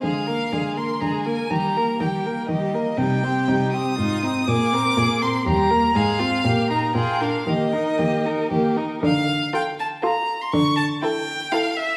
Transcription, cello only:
X:1
M:3/4
L:1/8
Q:1/4=121
K:Eb
V:1 name="Cello" clef=bass
D,2 D,2 D,2 | E,2 E,2 E,2 | C,2 C,2 A,,2 | B,,2 B,,2 E,,2 |
A,,2 B,,2 B,,2 | E,2 E,2 E,2 | [K:Dm] D,2 z4 | D,2 z4 |]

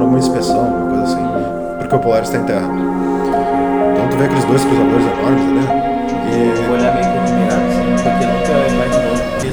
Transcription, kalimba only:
X:1
M:4/4
L:1/16
Q:"Swing 16ths" 1/4=127
K:Gb
V:1 name="Kalimba"
z4 f2 z4 z =d3 z2 | f2 z8 z2 f2 z2 | e e z12 z2 | f2 z8 f f z4 |
z4 f2 z4 z ^d3 z2 |]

